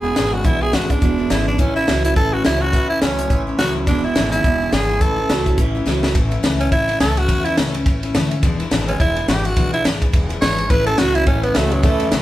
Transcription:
Already playing: E1 E2 B2 G#4
0.04 E3 G#3 D4 E4
0.16 G#1 E2 B2 C#3 E3 G#3 D4 E4, snare, closed hi-hat
0.32 E3 G#3 D4 E4 F#4
0.44 B1 E2 B2 E3 G#3 D4 E4, kick, closed hi-hat
0.61 E3 G#3 D4 E4 G#4
0.73 G#1 E2 B2 C#3 E3 G#3 D4 E4 F#4, snare, closed hi-hat
0.89 E3 G#3 D4 E4, kick, closed hi-hat
1.01 E1 E2 B2 E3 G#3 D4 E4, kick, closed hi-hat
1.18 E3 G#3 D4 E4
1.30 G#1 E2 B2 C#3 E3 G#3 D4 E4, snare, closed hi-hat
1.47 E3 G#3 D4 E4
1.58 A1 A2 E3 A3 C#4 E4, kick, closed hi-hat
1.76 A3 C#4 E4
1.87 C#2 A2 E3 F#3 A3 C#4 E4, snare, closed hi-hat
2.04 A3 C#4 E4, closed hi-hat
2.16 A1 A2 E3 A3 C#4 E4 A4, kick, closed hi-hat
2.32 A3 C#4 E4 F#4
2.44 C#2 A2 E3 F#3 A3 C#4 E4, snare, closed hi-hat
2.61 A3 C#4 E4 F#4
2.73 E2 A2 E3 A3 C#4 E4, kick, closed hi-hat
2.89 A3 C#4 E4
3.01 C#2 A2 E3 F#3 A3 C#4 E4, snare, closed hi-hat
3.19 A3 C#4 E4, closed hi-hat
3.30 A1 A2 E3 A3 C#4 E4, kick, closed hi-hat
3.47 A3 C#4 E4
3.58 C#2 A2 E3 F#3 A3 C#4 E4 F#4, snare, closed hi-hat
3.76 A3 C#4 E4
3.87 E1 E2 B2 E3 G#3 D4 E4, kick, closed hi-hat
4.04 E3 G#3 D4 E4
4.15 G#1 E2 B2 C#3 E3 G#3 D4 E4, snare, closed hi-hat
4.31 E3 G#3 D4 E4, closed hi-hat
4.44 E1 E2 B2 E3 G#3 D4 E4, kick, closed hi-hat
4.61 E3 G#3 D4 E4
4.72 G#1 E2 B2 C#3 E3 G#3 D4 E4 G#4, snare, closed hi-hat
4.89 E3 G#3 D4 E4
5.01 A1 A2 E3 A3 C#4 E4 A4, kick, closed hi-hat
5.17 A3 C#4 E4
5.29 C#2 A2 E3 F#3 A3 C#4 E4, snare, closed hi-hat
5.46 A3 C#4 E4, kick, closed hi-hat
5.58 A1 A2 E3 A3 C#4 E4, kick, closed hi-hat
5.75 A3 C#4 E4
5.86 C#2 A2 E3 F#3 A3 C#4 E4, snare
6.03 A3 C#4 E4, snare
6.15 A1 A2 E3 A3 C#4 E4, kick, ride
6.31 A3 C#4 E4, ride
6.43 C#2 A2 E3 A3 C#4 E4, snare, ride
6.60 A3 C#4 E4, ride
6.72 A1 E3 A3 C#4 E4, kick, ride
6.88 A3 C#4 E4, ride
7.00 C#2 A2 E3 A3 C#4 E4 A4, snare, ride
7.17 A3 C#4 E4 F#4, ride
7.29 E2 A2 E3 A3 C#4 E4, kick, ride
7.45 A3 C#4 E4, ride
7.57 C#2 A2 E3 A3 C#4 E4, snare, ride
7.74 A3 C#4 E4, ride
7.86 A1 E3 A3 C#4 E4, kick, ride
8.03 A3 C#4 E4, ride
8.14 D2 A2 E3 A3 C#4 E4, snare, ride
8.31 A3 C#4 E4, ride
8.43 E1 E2 B2 E3 G#3 D4 E4, kick, ride
8.60 E3 G#3 D4 E4, ride
8.71 G#1 E2 B2 E3 G#3 D4 E4, snare, ride
8.88 E3 G#3 C#4 D4 E4, ride
9.00 E1 E3 G#3 D4 E4, kick, ride
9.16 E3 G#3 D4 E4, ride
9.28 G#1 E2 B2 E3 G#3 D4 E4 G4, snare, ride
9.45 E3 G#3 D4 E4 F#4, ride
9.57 B1 E2 B2 E3 G#3 D4 E4, kick, ride
9.73 E3 G#3 D4 E4, ride
9.84 G#1 E2 B2 E3 G#3 D4 E4, snare, ride
10.01 E3 G#3 D4 E4, kick, ride
10.13 E1 E3 G#3 D4 E4, kick, ride
10.29 E3 G#3 D4 E4, ride
10.41 G#1 E2 B2 E3 G#3 D4 E4 C#5, snare, ride
10.58 E3 G#3 D4 E4, ride
10.70 A1 A2 E3 A3 C#4 E4 B4, kick, ride
10.87 A3 C#4 E4 A4, ride
10.98 C#2 A2 E3 F#3 A3 C#4 E4 F#4, snare, ride
11.15 A3 C#4 E4, ride
11.26 A1 A2 E3 A3 C#4 E4, kick, ride
11.43 A3 B3 C#4 E4, ride
11.55 C#2 A2 E3 F#3 A3 C#4 E4, snare, ride
11.71 F#3 A3 C#4 E4, ride
11.83 E2 A2 E3 A3 C#4 E4, kick, ride
12.00 A3 C#4 E4, ride
12.11 C#2 A2 E3 F#3 A3 C#4 E4, snare, ride

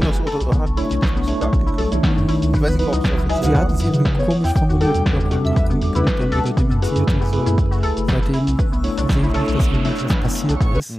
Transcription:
Already playing: F#1 A3 E4 G#4 B4 G#5 B5
0.02 kick, snare, closed hi-hat, shaker
0.15 F#4, shaker
0.27 D4 A4 C#6, open hi-hat
0.40 B1, closed hi-hat, shaker
0.52 B3, kick, closed hi-hat, shaker
0.66 B1, shaker
0.77 A3 D4 E4 C#5, open hi-hat
0.91 B1, closed hi-hat, shaker
1.02 B1 B4, kick, snare, closed hi-hat, shaker
1.16 B3, shaker
1.27 A3 D4 E4 C#5, open hi-hat
1.41 B1 D4, closed hi-hat, shaker
1.53 B1, kick, closed hi-hat, shaker
1.66 E4, shaker
1.78 B1 A4, open hi-hat
1.91 B1 A3 D4 E4 C#5, closed hi-hat, shaker
2.03 B3, kick, snare, closed hi-hat, shaker
2.17 F#2, shaker
2.28 A1 E4, open hi-hat
2.42 C#2, closed hi-hat, shaker
2.54 B4 F#5 D#6, kick, closed hi-hat, shaker
2.67 C#2 B3 B4, shaker
2.79 F#3 D#4 E4 B4, open hi-hat
2.93 C#2 D#4, closed hi-hat, shaker
3.04 C#2, kick, snare, closed hi-hat, shaker
3.18 E4, shaker
3.29 F#3 D#4 E4 G#4 B4 E5, open hi-hat
3.43 C#2 F#5, closed hi-hat, shaker
3.54 B3, kick, closed hi-hat, shaker
3.69 shaker
3.80 G#2 E4, open hi-hat
3.93 C#3, closed hi-hat, shaker
4.05 B4, kick, snare, closed hi-hat, shaker
4.18 B3 C#5, shaker
4.30 A3 D6, open hi-hat
4.44 E2 E4 G5, closed hi-hat, shaker
4.55 G5, kick, closed hi-hat, shaker
4.69 E2 F#4, shaker
4.80 G3 D4 F#4 A4 G5, open hi-hat
4.94 E2, closed hi-hat, shaker
5.06 E2 B3, kick, snare, closed hi-hat, shaker
5.20 shaker
5.30 G3 D4 F#4 A4, open hi-hat
5.44 E2 E5, closed hi-hat, shaker
5.56 E2 B4 E5, kick, closed hi-hat, shaker
5.70 B3, shaker
5.81 E2, open hi-hat
5.95 E2 E4 B4, closed hi-hat, shaker
6.07 kick, snare, closed hi-hat, shaker
6.20 F#4, shaker
6.32 D2 A4, open hi-hat
6.46 closed hi-hat, shaker
6.57 B3 G#5 B5 E6, kick, closed hi-hat, shaker
6.71 F#2, shaker
6.82 A3 E4 F#4 G#4 B4, open hi-hat
6.96 F#2, closed hi-hat, shaker
7.08 F#2 B4, kick, snare, closed hi-hat, shaker
7.21 B3, shaker
7.32 A3 E4 G#4 B4, open hi-hat
7.46 F#2 E4, closed hi-hat, shaker
7.58 kick, closed hi-hat, shaker
7.71 F#4, shaker
7.83 C#2 A4, open hi-hat
7.97 F#1, closed hi-hat, shaker
8.08 B3, kick, snare, closed hi-hat, shaker
8.23 shaker
8.34 D4 E4 C#6, open hi-hat
8.47 B1, closed hi-hat, shaker
8.59 B4, kick, closed hi-hat, noise sweep, shaker
8.72 B1 B3, shaker
8.84 A3 D4 E4 C#5, open hi-hat
8.98 B1 D4, closed hi-hat, shaker
9.09 B1, kick, snare, closed hi-hat, shaker
9.23 E4, shaker
9.34 A3 D4 E4 A4 C#5, open hi-hat
9.48 B1, closed hi-hat, shaker
9.60 B1 B3, kick, closed hi-hat, shaker
9.74 shaker
9.85 E4, snare, open hi-hat
9.98 closed hi-hat, shaker
10.10 B4, kick, snare, closed hi-hat, shaker
10.24 B3, shaker
10.35 open hi-hat
10.49 B1 D4, closed hi-hat, shaker
10.60 B3 B4 C#5 F#5 C#6 D#6, kick, closed hi-hat, shaker
10.74 C#2 B4, shaker

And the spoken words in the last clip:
die- das oder, hatten die das nicht sogar angekündigt? Mm, Ich weiß nicht, ob es offiziell Sie war. hatten es irgendwie komisch formuliert. Ich glaube, einmal angekündigt, dann wieder dementierte. So und seitdem sehe ich nicht, dass irgendetwas passiert ist.